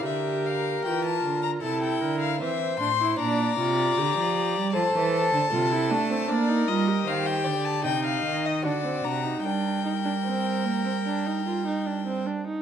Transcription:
X:1
M:4/4
L:1/16
Q:1/4=77
K:Bb
V:1 name="Violin"
=e2 f2 g a2 b a g2 f e2 c'2 | b8 a8 | [K:Gm] d2 e2 f g2 a g f2 e d2 b2 | g12- g2 z2 |]
V:2 name="Violin"
B8 A2 B2 c4 | d8 c4 A4 | [K:Gm] B4 c2 d2 e4 ^F4 | B12- B2 z2 |]
V:3 name="Viola"
G4 F4 =E4 C2 D E | D2 F2 G4 A4 F =E D C | [K:Gm] D E F G4- G E4 D C D E | D2 E D C2 B, C D E F E D C D E |]
V:4 name="Cello" clef=bass
D,4 =E,2 D,2 C,2 D,2 E,2 A,,2 | B,,2 C,2 D, F,2 G, F, =E,2 D, C,2 A,2 | [K:Gm] B,2 G,2 E,2 D,2 C,2 E,2 D,2 C,2 | G,12- G,2 z2 |]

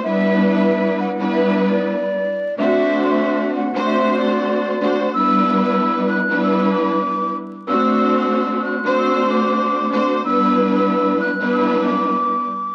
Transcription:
X:1
M:4/4
L:1/16
Q:"Swing 16ths" 1/4=94
K:Em
V:1 name="Flute"
e3 e3 f2 e2 d6 | e3 e3 f2 e2 d6 | e'3 e'3 f'2 e'2 d'6 | e'3 e'3 f'2 e'2 d'6 |
e'3 e'3 f'2 e'2 d'6 |]
V:2 name="String section"
[G,B,DEB]6 z [G,B,DEB]6 z3 | [A,CDFc]6 z [A,CDFc]6 z [A,CDFc]2 | [G,B,DEB]6 z [G,B,DEB]6 z3 | [A,CDFc]6 z [A,CDFc]6 z [A,CDFc]2 |
[G,B,DEB]6 z [G,B,DEB]6 z3 |]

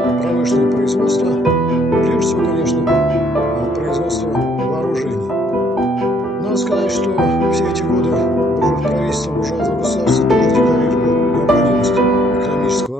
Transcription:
X:1
M:3/4
L:1/8
Q:1/4=126
K:C
V:1 name="Upright piano"
d6 | B2 A2 G2 | e2 d2 z2 | g B G2 e B |
g B G B, d B | g B G B,, e B | a d A A,, f d | z [A,A] [B,B]4 |
[Dd]2 [B,B]3 z |]
V:2 name="Upright piano" clef=bass
B,, B, [G,DG] G, [G,DG] B, | E,, B,, [G,EG] G, [G,E] B,, | D,, A,, [F,FA] F, [F,FA] A,, | C, G,2 G, F, G, |
B,, G,2 G, F, G, | E,, G,2 G, F, G, | D,, A,2 A, G, A, | (3[C,,C,] G, E, (3G, E, G, (3E, G, E, |
(3[B,,,B,,] G, G, (3G, G, G, (3G, G, G, |]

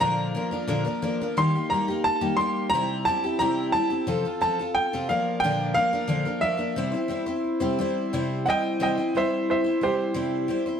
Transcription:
X:1
M:4/4
L:1/16
Q:1/4=89
K:Cmix
V:1 name="Grand piano"
b8 c'2 b2 a2 c'2 | b2 a2 b2 a4 a2 g2 f2 | g2 f4 e6 z4 | z2 [_e^fg]2 [eg]2 [c=e]2 [ce]2 [Gc]2 z4 |]
V:2 name="Twelve-string acoustic guitar"
[B,,D,F,B,DB]2 [F,B,DB] [F,B,DB] [B,,D,F,B,DB] [F,B,DB] [F,B,DB] [F,B,DB] [_E,G,B,_EG] [B,EG] [G,B,EG] [B,EG]2 [E,G,B,EG] [G,B,EG]2 | [C,G,CEG]2 [G,CEG] [CEG] [C,G,CEG]2 [G,CEG] [CEG] [C,F,CFA] [CFA] [F,CFA] [CFA]2 [C,F,CFA] [F,B,DB]2 | [B,,D,F,B,DB]2 [F,B,DB] [F,B,DB] [B,,D,F,B,DB] [F,B,DB] [F,B,DB] [F,B,DB] [C,G,CEc] [CEc] [G,CEc] [CEc]2 [C,G,CEc] [G,CEc]2 | [C,G,CEc]2 [G,CEc]2 [C,G,CEc] [CEc] [G,CEc]3 [CEc] [G,CEc]2 [C,G,CEc]2 [G,CEc] [CEc] |]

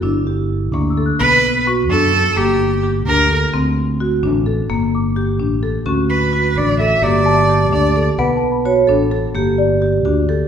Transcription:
X:1
M:5/8
L:1/16
Q:1/4=129
K:Glyd
V:1 name="Celesta"
z6 c' e' f'2- | f'4 c'6- | c'2 z8 | z8 z2 |
z2 d'8 | c'8- c'2- | c'2 a8 | f a b8- |
b2 d8 |]
V:2 name="Cello"
z8 z2 | B4 z2 A4 | G4 z2 _B3 z | z8 z2 |
z8 z2 | z2 B4 d2 e2 | d6 d3 z | z8 z2 |
z8 z2 |]
V:3 name="Vibraphone"
E6 D4 | z8 z2 | z8 z2 | z8 z2 |
z8 z2 | F8- F2 | G8- G2 | B4 c2 A4 |
G6 F2 G2 |]
V:4 name="Marimba"
D2 G4 _B,2 A2 | B,4 F2 D2 A2 | _B,4 G2 D2 A2 | =C4 F2 D2 A2 |
_B,4 G2 D2 A2 | C4 F2 D2 A2 | _B,4 G2 D2 A2 | B,4 F2 D2 A2 |
_B,4 G2 D2 A2 |]
V:5 name="Fingered electric bass" clef=bass
G,,,6 D,,4 | B,,,6 F,,4 | G,,,6 D,,4 | D,,6 A,,,4 |
G,,,6 A,,,4 | D,,6 A,,,4 | G,,,6 D,,4 | B,,,6 A,,,4 |
G,,,6 D,,4 |]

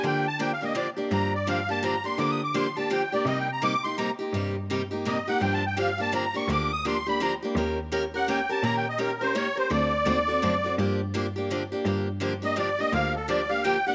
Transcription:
X:1
M:3/4
L:1/16
Q:"Swing" 1/4=168
K:Gm
V:1 name="Accordion"
g2 a2 (3g2 f2 e2 d2 z2 | b2 d2 f2 a2 b2 c'2 | (3d'2 e'2 d'2 c'2 a2 g2 d2 | (3e2 g2 b2 d'2 c'2 b2 z2 |
z8 e2 ^f2 | (3g2 a2 g2 f2 a2 b2 ^c'2 | d'2 e'2 c'2 =b2 _b2 z2 | z6 ^f2 g2 a2 |
(3b2 g2 e2 B2 c2 _d2 c2 | d12 | z12 | z6 e2 d2 e2 |
f2 A2 d2 f2 g2 ^f2 |]
V:2 name="Steel-string acoustic guitar"
[D,F,B,DG]2 z2 [D,F,B,DG] z [B,DG]2 [D,F,B,DG] z [B,DG]2 | [D,F,B,DG]2 z2 [D,F,B,DG] z [B,DG]2 [D,F,B,DG] z [B,DG]2 | [D,F,B,DG]2 z2 [D,F,B,DG] z [B,DG]2 [D,F,B,DG] z [B,DG]2 | [C,G,B,EG]2 z2 [C,G,B,EG] z [B,EG]2 [C,G,B,EG] z [B,EG]2 |
[C,G,B,EG]2 z2 [C,G,B,EG] z [B,EG]2 [C,G,B,EG] z [B,EG]2 | [D,F,B,DG]2 z2 [D,F,B,DG] z [B,DG]2 [D,F,B,DG] z [B,DG]2 | [D,F,B,DG]2 z2 [D,F,B,DG] z [B,DG]2 [D,F,B,DG] z [B,DG]2 | [E,B,_DGB]2 z2 [E,B,DGB] z [DGB]2 [E,B,DGB] z [DGB]2 |
[E,B,_DGB]2 z2 [E,B,DGB] z [DGB]2 [E,B,DGB] z [DGB]2 | [D,A,C^FA]2 z2 [D,A,CFA] z [CFA]2 [D,A,CFA] z [CFA]2 | [D,F,B,DG]2 z2 [D,F,B,DG] z [B,DG]2 [D,F,B,DG] z [B,DG]2 | [D,F,B,DG]2 z2 [D,F,B,DG] z [B,DG]2 [D,F,B,DG] z [B,DG]2 |
[D,F,B,DG]2 z2 [D,F,B,DG] z [B,DG]2 [D,F,B,DG] z [B,DG]2 |]
V:3 name="Cello" clef=bass
D,12 | G,,12 | D,12 | C,12 |
G,,12 | G,,12 | D,,12 | E,,12 |
B,,12 | D,,4 E,,4 ^F,,4 | G,,12 | G,,12 |
D,,12 |]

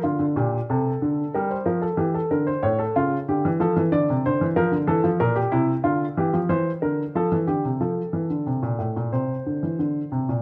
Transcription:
X:1
M:4/4
L:1/16
Q:1/4=93
K:Dm
V:1 name="Grand piano"
F2 G2 A4 B c B A G A B c | ^c A F2 G2 A2 d2 =c2 B2 A2 | [K:Gdor] B G E2 F2 G2 c2 B2 A2 G2 | A8 c6 z2 |]
V:2 name="Grand piano" clef=bass
D, D, B,,2 C,2 D,2 G,2 F,2 E,2 D,2 | A,,2 ^C,2 D, E, F, E, D, =C, D, E, F, D, E, F, | [K:Gdor] B,,2 C,2 D,2 E, F, E,2 D,2 F, E, D, C, | F,2 E, D, C, B,, A,, B,, C,2 D, E, D,2 C, B,, |]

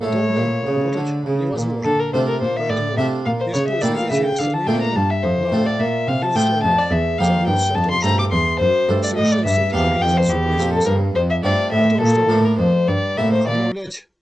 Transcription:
X:1
M:6/8
L:1/16
Q:3/8=71
K:Dm
V:1 name="Violin"
^c6 z6 | A B c B c e d2 e2 f c | ^c e d f e g f a g b a e | c3 d e2 f a g2 a d |
e2 f2 g2 a c' b d' c'2 | c3 d _e d =e2 f2 g c | G3 A B2 c e d2 e2 | A3 B c2 d2 e c d2 |]
V:2 name="Harpsichord"
[A,E]12 | z2 [A,DF]6 [A,DF]4 | z2 [A,EG]4 z2 [A,DF]4 | z2 [A,CF]6 [A,CF]4 |
z2 [B,CG]4 z2 [A,CA]4 | z2 [A,DA]4 z2 [B,DG]4 | z2 [B,CG]4 z2 [A,CF]4 | z2 [B,DF]4 z2 [B,E]4 |]
V:3 name="Harpsichord" clef=bass
A,,2 B,,2 ^C,2 D,2 C,2 B,,2 | D,2 C,2 B,,2 A,,2 C,2 B,,2 | ^C,2 B,,2 C,2 D,2 B,,2 G,,2 | F,,2 A,,2 B,,2 C,2 A,,2 F,,2 |
E,,2 F,,2 G,,2 F,,2 G,,2 E,,2 | ^F,,2 G,,2 A,,2 G,,2 E,,2 =F,,2 | E,,2 F,,2 G,,2 F,,2 G,,2 A,,2 | B,,2 A,,2 F,,2 G,,2 A,,2 B,,2 |]
V:4 name="Cello" clef=bass
A,,2 B,,2 ^C,2 D,2 C,2 B,,2 | D,2 C,2 B,,2 A,,2 C,2 B,,2 | ^C,2 B,,2 C,2 D,2 B,,2 G,,2 | F,,2 A,,2 B,,2 C,2 A,,2 F,,2 |
E,,2 F,,2 G,,2 F,,2 G,,2 E,,2 | ^F,,2 G,,2 A,,2 G,,2 E,,2 =F,,2 | E,,2 F,,2 G,,2 F,,2 G,,2 A,,2 | B,,2 A,,2 F,,2 G,,2 A,,2 B,,2 |]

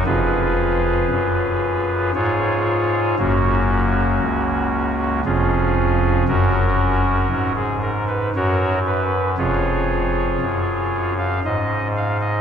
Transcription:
X:1
M:3/4
L:1/16
Q:1/4=58
K:F#
V:1 name="Pipe organ"
[EGB]8 [EGc]4 | [A,CF]8 [CEG]4 | [CFA]4- [CFA] G A B [FAc]2 B2 | [EGc]6- [EGc] e d2 e d |]
V:2 name="Pipe organ" clef=bass
[E,,,E,,]4 F,,4 G,,4 | [F,,,F,,]4 C,,4 [E,,,E,,]4 | [F,,,F,,]4 G,,4 F,,4 | [E,,,E,,]4 F,,4 G,,4 |]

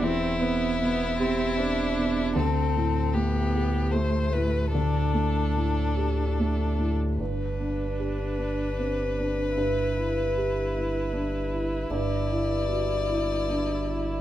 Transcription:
X:1
M:3/4
L:1/16
Q:1/4=76
K:G
V:1 name="Violin"
E12 | A4 G4 c2 B2 | A8- A3 z | B12- |
B12 | d12 |]
V:2 name="Felt piano"
[E,,B,,]2 C2 B,,2 G2 C2 B,,2 | D,,2 A,,2 A,2 G2 A,2 A,,2 | D,,2 A,2 A,,2 G2 A,2 A,,2 | G,,2 D2 G2 D2 C2 D2 |
G,,2 E2 G2 E2 D2 E2 | G,,2 E2 F2 E2 D2 E2 |]
V:3 name="Viola"
C2 B,2 B,2 C2 D4 | C4 B,4 A,4 | D8- D3 z | D12 |
E12- | E12 |]
V:4 name="Sub bass" clef=bass
E,,,12 | D,,12- | D,,12 | G,,,12- |
G,,,12 | G,,,12 |]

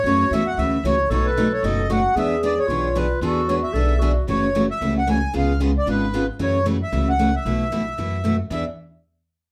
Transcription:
X:1
M:4/4
L:1/8
Q:"Swing" 1/4=227
K:Emix
V:1 name="Accordion"
c2 e f e2 c2 | c B2 c ^d2 f2 | e2 d c3 B2 | A2 c e4 z |
c3 e2 f g2 | ^e2 z d B3 z | c2 z e2 f2 e- | e6- e z |
e z6 z |]
V:2 name="Clarinet"
F6 z2 | A6 F2 | G4 =F4 | F4 A2 F2 |
z8 | z8 | z8 | z8 |
z8 |]
V:3 name="Steel-string acoustic guitar"
[C,E,A,CF] z [C,E,A,CF] z [C,E,A,CF] z [C,E,A,CF] z | [B,,F,A,^DF] z [B,,F,A,DF] z [B,,F,A,DF] z [B,,F,A,DF] z | [E,B,DG] z [E,B,DG] z [E,B,DG] z [E,B,DG] z | [E,B,DG] z [E,B,DG] z [E,B,DG] z [E,B,DG] z |
[C,E,A,CF] z [C,E,A,CF] z [C,E,A,CF] z [C,E,A,CF] z | [C,G,B,^EG] z [C,G,B,EG] z [C,G,B,EG] z [C,G,B,EG] z | [C,E,A,CF] z [C,E,A,CF] z [C,E,A,CF] z [C,E,A,CF] z | [B,,E,A,EF] z [B,,E,A,EF] z [B,,E,A,EF] z [B,,E,A,EF] z |
[E,B,DG] z6 z |]
V:4 name="Upright bass" clef=bass
F,,2 E,,2 D,,2 C,,2 | B,,,4 F,,,4 | E,,4 B,,,4 | E,,4 B,,,4 |
F,,,4 C,,4 | C,,4 G,,,4 | F,,4 C,,4 | B,,,4 F,,4 |
E,, z6 z |]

